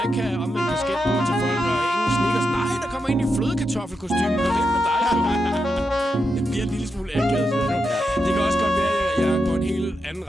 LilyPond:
<<
  \new Staff \with { instrumentName = "Harmonica" } { \time 4/4 \key bes \minor \tempo 4 = 118 r4 f'16 ees'16 des'16 ees'8 f'16 aes'8 f'4~ | f'2 r2 | aes''16 ees''16 des''16 bes'4. aes'8 ees'16 des'8 des'8 | r2 \tuplet 3/2 { f''8 ees''8 des''8 f''8 ees''8 des''8 } |
des''2. r4 | }
  \new Staff \with { instrumentName = "Tine electric piano" } { \time 4/4 \key bes \minor <bes, aes c' des' f'>4. r8 <bes, aes c' des' f'>4. r8 | <bes, aes c' des' f'>4. r8 <bes, aes c' des' ees'>4. r8 | <ees, ges bes des' f'>4. r8 <ees, ges bes des' f'>4. r8 | <bes, aes c' des' f'>4. r8 <bes, aes c' des' aes'>4. r8 |
<ees, ges bes des' f'>4. r8 <ees, ges bes des' ges'>4. r8 | }
>>